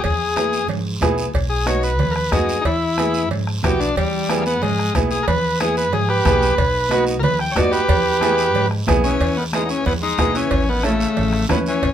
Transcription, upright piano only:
0.36 0.59 B3 medium
0.36 0.59 E4 medium
0.36 0.60 G#4 medium
1.01 1.25 B3 medium
1.01 1.25 E4 medium
1.01 1.25 G#4 loud
1.66 1.90 B3 medium
1.66 1.90 D#4 medium
1.66 1.90 F#4 medium
2.31 2.55 B3 medium
2.31 2.55 D#4 medium
2.31 2.55 F#4 medium
2.98 3.21 B3 medium
2.98 3.21 E4 medium
2.98 3.22 G#4 medium
3.64 3.87 B3 medium
3.64 3.87 E4 medium
3.64 3.87 F#4 medium
4.30 4.52 B3 medium
4.30 4.52 E4 medium
4.30 4.53 G#4 medium
4.95 5.18 B3 medium
4.95 5.18 E4 medium
4.95 5.18 G#4 medium
5.60 5.83 B3 medium
5.60 5.84 E4 medium
5.60 5.84 G#4 medium
6.25 6.48 B3 medium
6.25 6.48 E4 medium
6.25 6.49 G#4 medium
6.91 7.14 B3 medium
6.91 7.14 D#4 medium
6.91 7.14 F#4 loud
7.56 7.79 B3 medium
7.56 7.79 D#4 medium
7.56 7.79 F#4 medium
8.22 8.45 B3 medium
8.22 8.45 E4 medium
8.22 8.45 G#4 loud
8.88 9.10 B3 loud
8.88 9.11 E4 medium
8.88 9.11 G#4 loud
9.54 9.76 B3 medium
9.54 9.76 E4 medium
9.54 9.77 G#4 medium
10.18 10.41 B3 medium
10.18 10.41 E4 medium
10.18 10.42 G#4 medium
10.84 11.07 C#4 medium
10.84 11.07 E4 medium
10.84 11.07 A4 medium
11.49 11.72 C#4 medium
11.49 11.73 E4 medium
11.49 11.73 B4 medium

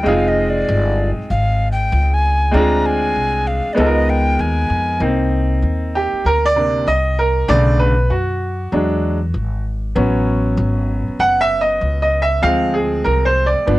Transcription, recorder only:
0.07 0.30 F5 medium
0.28 0.51 D#5 medium
0.50 1.10 D5 loud
1.31 1.69 F5 loud
1.72 2.15 G5 loud
2.14 2.56 G#5 medium
2.54 2.87 A#5 medium
2.86 3.49 G#5 loud
3.47 3.75 F5 medium
3.73 3.80 D5 medium
3.79 4.11 D#5 medium
4.10 4.42 G5 loud
4.40 5.02 G#5 medium

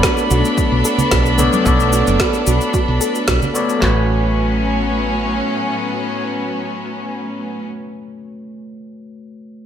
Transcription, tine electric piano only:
0.00 1.38 B3 medium
0.00 1.38 A4 medium
0.00 1.39 C#5 medium
0.00 1.40 D5 medium
1.38 1.62 B3 medium
1.38 1.63 A4 medium
1.38 1.63 C#5 medium
1.38 1.63 D5 medium
1.64 3.51 B3 medium
1.64 3.52 A4 medium
1.64 3.52 C#5 medium
1.68 3.53 D5 medium
3.54 3.78 B3 medium
3.54 3.79 A4 medium
3.54 3.79 C#5 medium
3.54 3.79 D5 medium
3.79 7.65 A3 medium
3.79 7.67 F#4 medium
3.83 7.69 B4 medium
3.83 7.71 C#5 medium

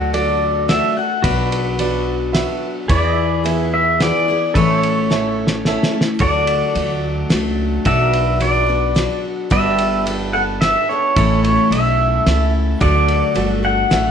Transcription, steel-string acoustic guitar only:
0.00 0.14 D3 medium
0.00 0.13 F#3 medium
0.00 0.13 A3 medium
0.00 0.14 D4 medium
0.00 0.15 F#4 medium
0.13 0.67 F#3 medium
0.13 0.68 A3 medium
0.13 0.69 D4 medium
0.13 0.69 F#4 medium
0.68 0.96 F#3 medium
0.68 0.97 A3 medium
0.68 0.96 D4 medium
0.68 0.96 F#4 medium
0.97 1.24 A3 soft
0.97 1.24 D4 soft
0.97 1.24 F#4 soft
1.24 1.79 B2 medium
1.24 1.77 F#3 medium
1.24 1.79 B3 medium
1.24 1.79 D4 medium
1.24 1.80 F#4 medium
1.79 2.33 F#3 medium
1.79 2.34 B3 medium
1.79 2.34 D4 medium
1.79 2.35 F#4 medium
2.34 2.89 F#3 medium
2.34 2.89 B3 medium
2.34 2.90 D4 medium
2.34 2.90 F#4 medium
2.90 3.44 E3 medium
2.90 3.44 B3 medium
2.90 3.45 E4 medium
2.90 3.45 G#4 medium
3.44 3.99 E3 medium
3.44 3.99 B3 medium
3.44 4.00 E4 medium
3.44 4.00 G#4 medium
4.00 4.28 E3 medium
4.00 4.28 B3 medium
4.00 4.28 E4 medium
4.00 4.27 G#4 medium
4.28 4.56 B3 soft
4.28 4.55 E4 soft
4.28 4.56 G#4 soft
4.56 5.11 A2 medium
4.56 5.11 E3 medium
4.56 5.09 A3 medium
4.56 5.09 C#4 medium
4.56 5.10 E4 medium
4.56 5.11 A4 medium
5.10 5.65 A3 medium
5.10 5.65 C#4 medium
5.10 5.66 E4 medium
5.10 5.67 A4 medium
5.66 5.93 A3 medium
5.66 5.92 C#4 medium
5.66 5.92 E4 medium
5.66 5.90 A4 medium
5.91 6.19 A3 soft
5.91 6.20 C#4 soft
5.91 6.21 E4 soft
5.91 6.20 A4 medium
6.20 6.76 D3 medium
6.20 6.75 F#3 medium
6.20 6.75 A3 medium
6.20 6.76 D4 medium
6.20 6.77 F#4 medium
6.75 7.28 F#3 medium
6.75 7.30 A3 medium
6.75 7.31 D4 medium
6.75 7.31 F#4 medium
7.30 7.85 F#3 medium
7.30 7.86 A3 medium
7.30 7.86 D4 medium
7.30 7.86 F#4 medium
7.86 8.41 B2 medium
7.86 8.39 F#3 medium
7.86 8.40 B3 medium
7.86 8.41 D4 medium
7.86 8.41 F#4 medium
8.40 8.68 F#3 medium
8.40 8.68 B3 medium
8.40 8.67 D4 medium
8.40 8.65 F#4 medium
8.66 8.94 B3 soft
8.66 8.95 D4 soft
8.66 8.95 F#4 soft
8.95 9.50 F#3 medium
8.95 9.49 B3 medium
8.95 9.50 D4 medium
8.95 9.51 F#4 medium
9.50 10.04 G3 medium
9.50 10.05 B3 medium
9.50 10.06 D4 medium
9.50 10.08 A4 medium
10.06 10.34 G3 medium
10.06 10.34 B3 medium
10.06 10.33 D4 medium
10.06 10.32 A4 medium
10.33 10.61 B3 soft
10.33 10.61 D4 soft
10.33 10.61 A4 soft
10.61 10.89 G3 medium
10.61 10.89 B3 medium
10.61 10.90 D4 medium
10.61 10.89 A4 medium
10.90 11.18 B3 soft
10.90 11.18 D4 soft
10.90 11.17 A4 soft
11.17 11.72 A2 medium
11.17 11.72 E3 medium
11.17 11.72 A3 medium
11.17 11.73 C#4 medium
11.17 11.73 E4 medium
11.17 11.74 A4 medium
11.73 12.25 A3 medium
11.73 12.26 C#4 medium
11.73 12.27 E4 medium
11.73 12.27 A4 medium
12.27 12.80 A3 medium
12.27 12.81 C#4 medium
12.27 12.82 E4 medium
12.27 12.82 A4 medium
12.80 13.36 D3 medium
12.80 13.34 F#3 medium
12.80 13.34 A3 medium
12.80 13.36 D4 medium
12.80 13.37 F#4 medium
13.34 13.63 F#3 medium
13.34 13.64 A3 medium
13.34 13.63 D4 medium
13.34 13.62 F#4 medium
13.63 13.90 A3 soft
13.63 13.90 D4 soft
13.63 13.91 F#4 soft
13.90 14.10 F#3 medium
13.90 14.10 A3 medium
13.90 14.10 D4 medium
13.90 14.10 F#4 medium

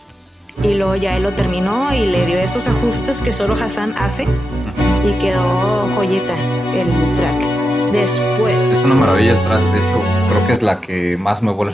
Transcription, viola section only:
0.59 0.83 D3 soft
0.59 4.54 D4 soft
0.84 0.92 F#3 soft
1.10 1.18 B3 soft
1.36 1.61 D3 soft
1.89 1.97 B3 soft
2.15 2.40 D3 soft
2.42 2.50 F#3 soft
2.68 2.92 D3 soft
2.94 3.02 F#3 soft
3.20 3.28 B3 soft
3.46 3.71 D3 soft
4.00 4.08 B3 soft
4.25 4.50 D3 soft
4.51 4.59 F#3 soft
4.77 5.26 F#4 soft
5.30 5.57 G4 soft
5.57 5.83 F#4 soft
5.84 6.10 E4 soft
6.11 6.89 D4 soft
6.89 7.14 F#4 soft
7.14 7.40 A4 soft
7.41 7.93 B4 soft
7.94 8.45 D5 medium
8.47 8.71 C#5 soft
8.72 8.98 B4 soft
8.98 9.24 A4 soft
9.24 9.49 C#5 medium
9.50 9.75 A4 soft
9.76 10.02 B4 medium
10.02 10.28 C#5 medium
10.29 10.55 B4 soft

